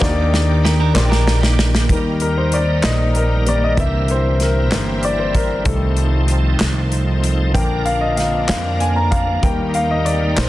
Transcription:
Already playing: A#3 C5 D5 F5
0.00 D#2 D#3 A#3 D4 D#4 F#4 G4 D5, kick, snare
0.10 G4
0.34 snare
0.65 A#3 G4, snare
0.80 D4 A#4
0.94 A#1 D#3 A#3 D#4 G4 C5 D5, snare, clap
1.04 G5
1.10 D4 A#4, snare
1.28 snare
1.41 A#3 G4, snare
1.59 snare
1.75 snare
1.89 D#2 D#3 G3 A#3 D#4 A#4, kick, closed hi-hat
2.20 A#4, closed hi-hat
2.38 C5
2.52 D5, closed hi-hat
2.83 A#1 D#5, snare, clap, closed hi-hat
3.15 A#4, closed hi-hat
3.47 D#3 G3 A#3 D5, closed hi-hat
3.64 D#5
3.77 C2 D3 E3 A#3 C4 E4 A#4 E5, kick, closed hi-hat
4.08 C5, closed hi-hat
4.40 A#4, snare, closed hi-hat
4.72 G1 D3 E3 A#3 C5, snare, clap, closed hi-hat
5.03 D5, closed hi-hat
5.20 C5
5.35 A#4, kick, closed hi-hat
5.64 C2 D#3 F3 G3 A3 D#4 A4, kick, closed hi-hat
5.97 closed hi-hat
6.28 closed hi-hat
6.60 C2, snare, clap, closed hi-hat
6.92 closed hi-hat
7.24 closed hi-hat
7.54 A#1 D3 F3 A#3 D4 A#4 G5, kick, closed hi-hat
7.85 F5, closed hi-hat
8.01 D#5
8.17 F5, snare, closed hi-hat
8.48 F2 F5, snare, clap, closed hi-hat
8.80 G#5, closed hi-hat
8.96 A#5
9.11 F5, kick, closed hi-hat
9.42 D#2 D#3 G3 A#3 D#4 G5, kick, closed hi-hat
9.74 F5, closed hi-hat
9.91 D#5
10.05 D5, closed hi-hat
10.37 A#1 C5, snare, clap, closed hi-hat

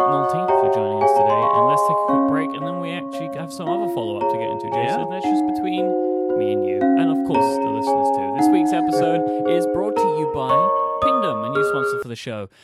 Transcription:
Already playing: F#4 C#5 D#5 A#5 C#6 D#6 F#6
0.00 F#5
0.48 G4 C#5 E5 G5 A#5
1.01 G#4 C#5 F5 G#5
1.16 C#5 A#5
1.30 D#5 C6
1.42 F5 C#6
1.55 G#4 D#5 G#5 C6
2.08 C#4 C#5 F5 C#6
2.61 C#5 F5
3.13 C#5 F5
3.67 F4 F5
4.21 G#4 C#5 A#5
4.72 G#4 C#5 G#5
5.24 D#4 F#5
5.77 F#4 C5
6.29 F#4 C5
6.81 C#4 F5
7.34 G#4 C#5 A#5
7.87 G#4 C#5 G#5
8.39 D#4 F#5
8.93 G#4 C5
9.45 G#4 C5
9.96 A#4 A#5
10.49 C#5 D#5 C#6
11.02 C#5 D#5 D#6
11.55 G#4 F6

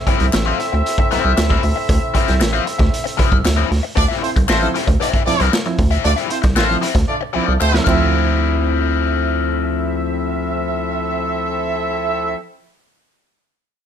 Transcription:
Already playing: C4 E4 A4 E5
0.07 F3 C4 E4, kick, closed hi-hat
0.20 C2, closed hi-hat
0.33 A1, muted overdriven electric guitar stroke, snare, clap, closed hi-hat
0.46 F3 C4 F4
0.59 muted overdriven electric guitar stroke, snare, closed hi-hat
0.73 D2, muted overdriven electric guitar stroke
0.86 closed hi-hat
0.98 muted overdriven electric guitar stroke, kick
1.11 C2 F3 C4 E4, snare, closed hi-hat
1.24 C2, muted overdriven electric guitar stroke
1.37 D2, muted overdriven electric guitar stroke, snare, clap, closed hi-hat
1.50 F3 C4 E4, kick, snare
1.62 D2, muted overdriven electric guitar stroke, open hi-hat
1.76 muted overdriven electric guitar stroke
1.89 D2, kick, closed hi-hat
2.14 F3 C4 E4, kick, closed hi-hat
2.28 C2, snare, closed hi-hat
2.40 A1, muted overdriven electric guitar stroke, snare, clap, closed hi-hat
2.53 F3 C4 F4
2.66 muted overdriven electric guitar stroke, closed hi-hat
2.79 D2, muted overdriven electric guitar stroke, kick, snare
2.94 closed hi-hat
3.04 muted overdriven electric guitar stroke, closed hi-hat
3.17 C2 F3 C4 E4, kick, closed hi-hat
3.31 C2, muted overdriven electric guitar stroke, kick
3.45 D2, muted overdriven electric guitar stroke, snare, clap, closed hi-hat
3.56 F3 C4 E4
3.70 D2, muted overdriven electric guitar stroke, snare, open hi-hat
3.83 muted overdriven electric guitar stroke
3.95 D2 D3 A3 D4 F4 D5, muted overdriven electric guitar stroke, kick, closed hi-hat
4.08 F3 C4 E4, snare
4.22 A3 C4 E4 F4 C5, muted overdriven electric guitar stroke, closed hi-hat
4.36 C2, muted overdriven electric guitar stroke, kick, closed hi-hat
4.47 A1 D3 F3 A3 C4 E4 F4 C5, snare, clap
4.61 F3 C4 E4, muted overdriven electric guitar stroke, closed hi-hat
4.75 F3 C4 E4, snare, closed hi-hat
4.87 D2, muted overdriven electric guitar stroke, kick, closed hi-hat
4.99 D3 F3 A3 C4 D4 E4 F4 D5, closed hi-hat
5.14 kick, closed hi-hat
5.25 C2 F3 A3 C4 D4 E4 F4 D5, muted overdriven electric guitar stroke, snare, closed hi-hat
5.40 C2 F3 C4 E4, closed hi-hat
5.53 muted overdriven electric guitar stroke, snare, clap
5.66 F3 C4 E4, muted overdriven electric guitar stroke, snare, closed hi-hat
5.78 D2, kick, open hi-hat
5.91 D3 F3 C4 E4, closed hi-hat
6.04 D2 D3 A3 D4 F4 D5, muted overdriven electric guitar stroke, closed hi-hat
6.16 F3 C4 E4, closed hi-hat
6.30 A3 C4 E4 F4 C5, muted overdriven electric guitar stroke, closed hi-hat
6.42 C2, muted overdriven electric guitar stroke, kick, snare, closed hi-hat
6.56 A1 D3 F3 A3 C4 E4 F4 C5, snare, clap
6.69 F3 C4 E4, muted overdriven electric guitar stroke, closed hi-hat
6.81 F3 C4 E4, closed hi-hat
6.95 D2, muted overdriven electric guitar stroke, kick, snare, closed hi-hat
7.08 D3 A3 D4 F4 D5
7.21 muted overdriven electric guitar stroke
7.33 C2 F3 A3 C4 D4 E4 F4 D5
7.46 C2 C4 E4, muted overdriven electric guitar stroke
7.60 D2 A3 C4 F4 C5, muted overdriven electric guitar stroke, clap
7.73 F3 C4 E4, muted overdriven electric guitar stroke, snare
7.84 D2 F3 C4 E4 A4 E5, kick, clap, crash
7.90 E4

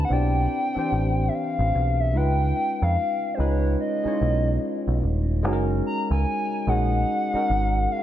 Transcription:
Already playing: C4 D4 E4 G4 B4
0.05 C4 F#5
0.10 B1 D4 E4 G4 D5 G5
0.75 E3 C4 D4 G4 C5, muted picked electric bass stroke
0.93 A1
1.28 E5
1.34 F5
1.59 A1
1.75 B1
2.00 E5
2.14 C#2 G#3 C#4 D#4 F4 B4 G5
2.82 F2 F5
3.34 G#3 C#4 C5
3.39 C#2 D#4 F4 B4 C#5
3.80 D#5
4.04 G#3 C#4 D#4 E4, muted picked electric bass stroke
4.08 C#5
4.13 F4
4.21 B1
4.88 B1
5.03 D#1
5.43 F#1 G#3 C#4 D#4 F#4 G#4
5.53 A#4
5.86 A#5
6.11 C#2 G#5
6.67 A#1 G#3 C#4 D#4 F#4 G#4 F#5
7.33 G#3 C#4 D#4 F#4 A#4, muted picked electric bass stroke
7.50 G#1
7.92 F5

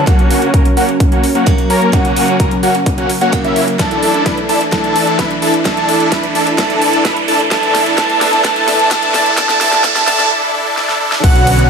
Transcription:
Already playing: C#4, riser
0.06 C#3 F#3 A#3 C#4 F#4 A#4 F#5, kick, closed hi-hat
0.19 closed hi-hat
0.31 open hi-hat
0.42 closed hi-hat
0.54 A#3 C#4 A#4 A#5, kick, closed hi-hat
0.65 closed hi-hat
0.77 A#3 C#4 F#4 F#5, open hi-hat
0.89 closed hi-hat
1.00 kick, closed hi-hat
1.12 A#3 C#4 F#4 F#5, closed hi-hat
1.24 open hi-hat
1.35 A#3 C#4 F#4 F#5, closed hi-hat
1.46 C#3 F#3 A#3 F#4, kick, closed hi-hat
1.58 closed hi-hat
1.70 A#3 C#4 A#4 A#5, open hi-hat
1.82 closed hi-hat
1.92 C#3 F#3 A#3 C#4 F#4 F#5, kick, closed hi-hat
2.05 closed hi-hat
2.16 open hi-hat
2.28 closed hi-hat
2.40 A#3 C#4 A#4 A#5, kick, closed hi-hat
2.51 closed hi-hat
2.63 A#3 C#4 F#4 F#5, open hi-hat
2.75 closed hi-hat
2.86 kick, closed hi-hat
2.98 A#3 C#4 F#4 F#5, closed hi-hat
3.09 open hi-hat
3.21 A#3 C#4 F#4 F#5, closed hi-hat
3.32 C#3 F#3 A#3 F#4, kick, closed hi-hat
3.44 A#3 C#4 E4 E5, closed hi-hat
3.56 open hi-hat
3.68 closed hi-hat
3.78 E3 A3 D4 E4 A4 A5, kick, snare, closed hi-hat
3.91 closed hi-hat
4.03 open hi-hat
4.14 closed hi-hat
4.26 D4 E4 B4 B5, kick, snare, closed hi-hat
4.37 closed hi-hat
4.49 D4 E4 A4 A5, open hi-hat
4.61 closed hi-hat
4.71 E3 A3 D4 E4 A4 A5, kick, snare, closed hi-hat
4.84 closed hi-hat
4.96 open hi-hat
5.07 closed hi-hat
5.19 D4 E4 B4 B5, kick, snare, closed hi-hat
5.31 closed hi-hat
5.42 D4 E4 A4 A5, open hi-hat
5.54 closed hi-hat
5.64 E3 A3 D4 E4 A4 A5, kick, snare, closed hi-hat
5.77 closed hi-hat
5.89 open hi-hat
6.00 closed hi-hat
6.12 D4 E4 B4 B5, kick, snare, closed hi-hat
6.23 closed hi-hat
6.35 D4 E4 A4 A5, open hi-hat
6.47 closed hi-hat
6.57 E3 A3 D4 E4 A4 A5, kick, snare, closed hi-hat
6.70 closed hi-hat
6.82 open hi-hat
6.93 closed hi-hat
7.05 D4 E4 B4 B5, kick, snare, closed hi-hat
7.16 closed hi-hat
7.28 D4 E4 A4 A5, open hi-hat
7.40 closed hi-hat
7.50 E3 A3 B3 D4 E4 A4 A5, kick, snare, closed hi-hat
7.63 closed hi-hat
7.75 snare, open hi-hat
7.86 closed hi-hat
7.97 E3 A3 D4 E4 A4 A5, kick, snare, closed hi-hat
8.10 closed hi-hat
8.21 snare, open hi-hat
8.33 closed hi-hat
8.43 E3 A3 D4 E4 A4 A5, kick, snare, closed hi-hat
8.56 closed hi-hat
8.68 snare, open hi-hat
8.79 closed hi-hat
8.90 E3 A3 D4 E4 A4 A5, kick, snare, closed hi-hat
9.03 closed hi-hat
9.14 snare, open hi-hat
9.26 closed hi-hat
9.36 E3 A3 D4 E4 G4 A4 A5, kick, snare, closed hi-hat
9.49 snare, closed hi-hat
9.60 E3 A3 D4 E4 A4 A5, snare, open hi-hat
9.73 snare, closed hi-hat
9.83 E3 A3 D4 E4 A4 A5, kick, snare, closed hi-hat
9.96 snare, closed hi-hat
10.06 E3 A3 D4 E4 A4 A5, snare, open hi-hat
10.19 snare, closed hi-hat
10.31 D4 E4 A4
10.54 D4 E4 A4
10.77 D4 E4 A4, snare
10.89 snare
11.00 D4 E4 A4
11.12 snare
11.24 B1 D3 F#3 B3 C#4 F#4 B4 F#5, kick, closed hi-hat, crash
11.35 closed hi-hat
11.47 open hi-hat
11.59 closed hi-hat

